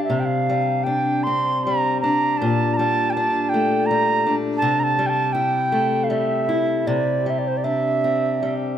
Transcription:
0.00 0.49 G3 medium
0.00 0.86 D4 soft
0.00 0.86 G4 soft
0.04 0.21 E5 medium
0.10 2.41 C3 medium
0.20 0.27 G5 medium
0.25 0.85 F5 medium
0.49 1.66 G3 soft
0.84 2.03 D4 medium
0.84 1.25 G5 medium
1.23 2.49 C4 medium
1.23 1.65 C6 medium
1.64 2.79 G3 medium
1.64 2.00 A#5 medium
2.01 3.16 D4 medium
2.01 2.39 A#5 medium
2.37 2.75 A5 medium
2.42 4.62 A#2 medium
2.74 3.12 A5 medium
2.74 2.78 A#5 medium
2.79 3.90 G3 medium
3.10 3.13 G5 medium
3.10 3.51 A5 loud
3.17 4.25 D4 medium
3.49 3.87 G5 medium
3.54 5.02 A3 medium
3.86 4.35 A#5 loud
3.91 4.98 G3 medium
4.26 4.70 D4 medium
4.57 4.81 A5 loud
4.62 6.86 C3 medium
4.80 5.08 A5 loud
4.80 4.85 A#5 medium
4.99 6.10 G3 medium
5.06 5.11 G5 medium
5.06 5.34 A5 loud
5.33 6.48 E4 medium
5.33 6.05 G5 medium
5.72 6.95 A3 medium
6.04 6.11 F5 medium
6.09 7.26 G3 medium
6.09 6.89 E5 medium
6.49 7.64 E4 medium
6.87 8.78 C3 medium
6.87 7.31 D5 medium
7.26 8.41 G3 medium
7.26 7.40 E5 medium
7.39 7.49 D5 medium
7.48 7.59 C5 medium
7.57 7.66 D5 medium
7.64 8.78 D4 medium
7.64 8.55 E5 medium
8.04 8.78 C4 soft
8.42 8.78 G3 soft

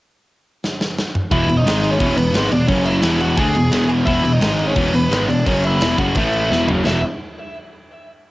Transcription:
0.64 snare medium
0.81 snare medium
0.98 snare medium
1.15 mid tom medium
1.31 1.47 E1 medium
1.31 1.46 E2 medium
1.31 1.47 B2 loud
1.31 1.48 E3 loud
1.31 1.56 E4 medium
1.31 1.57 E5 medium
1.31 kick loud
1.31 crash medium
1.47 1.64 E1 medium
1.47 1.62 E2 medium
1.47 1.62 B2 medium
1.47 crash medium
1.57 1.90 D#4 medium
1.57 1.92 D#5 loud
1.66 1.98 G#1 medium
1.66 1.99 G#2 medium
1.66 1.99 D#3 loud
1.66 2.00 G#3 loud
1.66 snare loud
1.66 crash medium
1.84 crash medium
1.91 2.16 C#4 medium
1.91 2.17 C#5 loud
1.99 2.16 E1 loud
1.99 2.15 E2 loud
1.99 2.15 B2 loud
1.99 2.17 E3 loud
1.99 kick loud
1.99 crash medium
2.16 2.33 E1 medium
2.16 2.30 E2 medium
2.16 2.30 B2 medium
2.16 2.50 B3 medium
2.16 2.52 B4 medium
2.16 crash medium
2.34 2.50 G#1 loud
2.34 2.51 G#2 medium
2.34 2.51 D#3 loud
2.34 2.51 G#3 loud
2.34 snare loud
2.34 crash medium
2.51 2.68 E1 medium
2.51 2.65 E2 medium
2.51 2.66 B2 medium
2.51 2.68 D5 loud
2.51 crash medium
2.55 2.69 D4 medium
2.68 3.01 F#1 medium
2.68 3.01 F#2 loud
2.68 3.02 C#3 medium
2.68 3.03 F#3 loud
2.68 2.86 C#4 medium
2.68 2.85 C#5 medium
2.68 kick loud
2.68 crash medium
2.85 3.19 E4 medium
2.85 3.20 E5 medium
2.85 crash medium
3.02 3.35 E1 loud
3.02 3.37 E2 medium
3.02 3.37 B2 loud
3.02 3.37 E3 loud
3.02 snare loud
3.02 crash medium
3.20 3.38 F#4 medium
3.20 3.37 F#5 medium
3.20 crash medium
3.37 3.53 D2 loud
3.37 3.55 D3 loud
3.37 3.55 A3 loud
3.37 3.55 D4 loud
3.37 3.87 G#4 medium
3.37 3.89 G#5 loud
3.37 kick loud
3.37 crash medium
3.53 3.70 E1 medium
3.53 3.69 E2 medium
3.53 3.69 B2 medium
3.53 crash medium
3.71 4.04 E1 loud
3.71 4.05 E2 loud
3.71 4.05 B2 loud
3.71 4.05 E3 loud
3.71 snare loud
3.71 crash medium
3.89 crash medium
4.06 4.23 E1 loud
4.06 4.22 E2 medium
4.06 4.23 B2 loud
4.06 4.24 E3 loud
4.06 4.32 E4 medium
4.06 4.33 E5 loud
4.06 kick loud
4.06 crash medium
4.23 4.40 E1 medium
4.23 4.38 E2 medium
4.23 4.38 B2 medium
4.23 crash medium
4.33 4.67 D#4 medium
4.33 4.67 D#5 loud
4.41 4.74 G#1 loud
4.41 4.75 G#2 medium
4.41 4.76 D#3 loud
4.41 4.76 G#3 loud
4.41 snare loud
4.41 crash medium
4.59 crash medium
4.68 4.93 C#4 medium
4.68 4.95 C#5 loud
4.76 4.92 E1 loud
4.76 4.92 E2 loud
4.76 4.92 B2 loud
4.76 4.93 E3 loud
4.76 kick loud
4.76 crash medium
4.94 5.10 E1 medium
4.94 5.08 E2 medium
4.94 5.08 B2 medium
4.94 5.28 B3 medium
4.94 5.29 B4 medium
4.94 crash medium
5.11 5.28 G#1 loud
5.11 5.27 G#2 loud
5.11 5.28 D#3 loud
5.11 5.28 G#3 loud
5.11 snare loud
5.11 crash medium
5.27 5.45 E1 medium
5.27 5.42 E2 medium
5.27 5.42 B2 medium
5.27 5.46 D4 medium
5.27 5.45 D5 medium
5.27 crash medium
5.46 5.79 F#1 loud
5.46 5.80 F#2 loud
5.46 5.80 C#3 loud
5.46 5.81 F#3 loud
5.46 5.64 C#4 medium
5.46 5.65 C#5 medium
5.46 kick loud
5.46 crash medium
5.64 5.98 E4 medium
5.64 5.99 E5 loud
5.64 crash medium
5.80 5.97 E1 medium
5.80 5.98 E2 loud
5.80 5.99 B2 loud
5.80 5.99 E3 loud
5.80 snare loud
5.80 crash medium
5.98 6.15 F#1 medium
5.98 6.15 F#2 loud
5.98 6.16 C#3 loud
5.98 6.16 F#3 loud
5.98 6.16 F#4 medium
5.98 6.15 F#5 medium
5.98 kick loud
5.98 crash medium
6.15 6.49 A1 loud
6.15 6.50 A2 medium
6.15 6.49 E3 loud
6.15 6.51 A3 loud
6.15 6.66 E5 medium
6.15 kick loud
6.15 crash medium
6.19 6.67 E4 medium
6.33 crash medium
6.50 6.67 E1 medium
6.50 6.68 E2 loud
6.50 6.68 B2 loud
6.50 6.68 E3 loud
6.50 snare medium
6.68 6.86 F#1 loud
6.68 6.84 F#2 medium
6.68 6.85 C#3 loud
6.68 6.86 F#3 medium
6.68 floor tom loud
6.84 7.03 E1 medium
6.84 6.99 E2 medium
6.84 7.00 B2 medium
6.84 7.00 E3 loud
6.84 7.03 E5 medium
6.84 snare loud

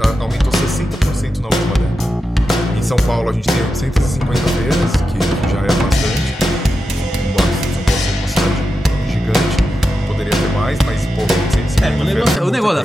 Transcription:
0.04 0.23 G1 medium
0.04 kick loud
0.04 closed hi-hat medium
0.27 0.47 G1 medium
0.27 snare soft
0.40 kick medium
0.51 0.90 G1 medium
0.51 snare loud
0.51 closed hi-hat medium
0.91 snare soft
1.02 1.40 G1 medium
1.02 kick loud
1.02 closed hi-hat medium
1.50 1.69 A#1 medium
1.50 snare loud
1.50 closed hi-hat medium
1.75 1.95 A#1 medium
1.75 kick loud
1.99 2.18 A#1 medium
1.99 closed hi-hat medium
2.23 2.43 A#1 medium
2.37 kick medium
2.48 2.87 A#1 loud
2.48 snare loud
2.48 closed hi-hat medium
2.98 3.37 A#1 medium
2.98 kick loud
2.98 closed hi-hat medium
3.46 3.65 C2 medium
3.46 snare loud
3.46 closed hi-hat medium
3.71 3.90 E1 medium
3.96 4.15 F1 medium
3.96 kick loud
3.96 high tom medium
4.20 4.39 F1 medium
4.20 high tom medium
4.34 snare medium
4.44 4.83 F1 loud
4.44 snare medium
4.71 snare medium
4.82 mid tom medium
4.94 5.32 F1 medium
4.94 kick loud
4.94 mid tom medium
5.20 snare medium
5.31 mid tom medium
5.42 5.61 A1 loud
5.42 floor tom loud
5.66 5.86 F1 medium
5.66 snare loud
5.80 floor tom medium
5.92 6.07 F1 medium
5.92 kick loud
5.92 crash loud
6.14 6.30 C2 medium
6.14 ride medium
6.39 6.54 F1 medium
6.39 snare loud
6.39 ride loud
6.65 6.80 F1 medium
6.65 kick loud
6.65 ride medium
6.89 7.03 F1 medium
6.89 ride loud
7.13 7.28 F1 medium
7.13 ride medium
7.38 7.53 F1 medium
7.38 kick medium
7.38 snare loud
7.38 ride loud
7.52 snare soft
7.62 7.77 F1 medium
7.62 ride medium
7.87 8.33 G1 medium
7.87 kick loud
7.87 crash loud
8.35 8.82 G1 medium
8.35 snare loud
8.35 ride bell medium
8.85 9.08 G1 medium
8.85 kick loud
8.85 ride bell medium
9.09 9.32 A#1 medium
9.34 9.57 G1 medium
9.34 snare loud
9.34 ride bell medium
9.58 9.81 G1 medium
9.58 kick medium
9.83 10.29 G1 medium
9.83 kick loud
9.83 ride bell medium
10.31 10.77 G1 medium
10.31 snare loud
10.31 ride bell medium
10.80 11.02 G1 medium
10.80 kick loud
10.80 ride bell medium
11.03 11.27 A#1 loud
11.18 snare soft
11.28 11.51 G1 loud
11.28 snare loud
11.28 ride bell medium
11.53 11.76 G1 medium
11.53 kick medium
11.78 12.23 D2 medium
11.78 kick loud
11.78 ride bell medium
12.24 12.36 D2 loud
12.24 snare loud
12.24 ride bell medium

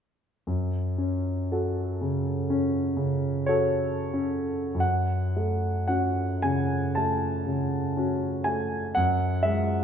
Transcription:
0.47 2.47 F#2 soft
0.98 1.82 C#4 soft
1.52 1.99 F#4 soft
1.52 1.99 A4 soft
2.01 2.78 C#3 soft
2.50 3.28 C#4 soft
2.97 3.85 C#3 soft
3.46 4.09 F#4 soft
3.46 4.09 A4 soft
3.46 4.79 C#5 medium
4.14 4.80 C#4 soft
4.75 6.88 F#2 soft
4.80 5.86 F#5 medium
5.36 6.21 A3 soft
5.87 6.38 C#4 soft
5.87 6.38 F#4 soft
5.87 6.42 F#5 medium
6.42 7.26 C#3 soft
6.42 6.95 G#5 medium
6.95 7.77 A3 soft
6.95 8.45 A5 medium
7.45 8.24 C#3 soft
7.97 8.42 C#4 soft
7.97 8.42 F#4 soft
8.44 8.95 A3 soft
8.44 8.95 G#5 medium
8.95 9.84 F#2 soft
8.95 9.44 F#5 medium
9.43 9.84 G#3 soft
9.43 9.84 E5 medium

